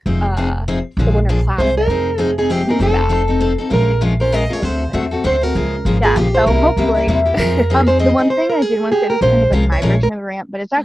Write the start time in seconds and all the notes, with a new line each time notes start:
0.06 F1 F3 C4 D#4 G#4
0.37 F3 C4 D#4 G#4
0.68 F3 C4 D#4 G#4
0.97 A#1 D3 F3 A#3 D4 G#4
1.29 D3 F3 A#3 D4 G#4
1.58 C2 C3 G#3 A#3 E4 G#4 C5
1.77 A#4
1.87 F1 F3 C4 D#4 G#4
2.18 F3 C4 D#4 G#4
2.38 C4 D#4 G#4
2.50 F3 C4 D#4 G4 G#4
2.69 C4 D#4 G#4 A#4
2.80 F1 F3 C4 D#4 A4
3.09 F3 C4 D#4 A4
3.28 C4 D#4 A4
3.40 F3 C4 D#4 A4
3.58 C4 D#4 A4
3.70 A#1 F3 G#3 C#4 F4 A#4
4.01 F3 G#3 C#4 F4 A#4
4.20 C#4 F4 A#4 C5
4.32 F3 G#3 C#4 F4 A#4 D#5
4.49 C#4 F4 A#4 C#5
4.62 D2 D3 A3 C4 F#4 A4 C5
4.93 E2 D3 A3 C4 F#4 A4
5.11 C4 F#4 A4
5.24 D2 D3 A3 C4 F#4 A4 C5
5.41 C4 F#4 A4 A#4
5.55 C#2 C#3 F3 A#3 F4 G#4
5.85 G#1 C#3 F3 A#3 F4 G#4
6.03 A#3 F4 G#4
6.16 A#1 C#3 F3 A#3 F4 G4 G#4
6.34 A#3 F4 G#4 C5
6.46 C2 C3 G3 A#3 E4 G4 A#4
6.77 C#2 C3 G3 A#3 E4 G4
6.94 A#3 E4 G4
7.07 E2 C3 G3 A#3 E4 G4
7.25 A#3 E4 G4
7.37 F2 F3 C4 D#4 G#4 A#4
7.70 F3 C4 D#4 G#4
7.86 C4 D#4 G#4 C5
7.99 F3 C4 D#4 G#4 D#5
8.18 C4 D#4 G#4
8.30 C5
8.50 A#4
8.62 G#4
8.92 G4 G#4
9.10 A#4
9.21 A#1 F3 G#3 C#4 F4 A#4 C5
9.51 C2 F3 G#3 C#4 F4 A#4
9.72 C#5
9.82 A#1 F3 G#3 C#4 F4 A#4
10.03 A#4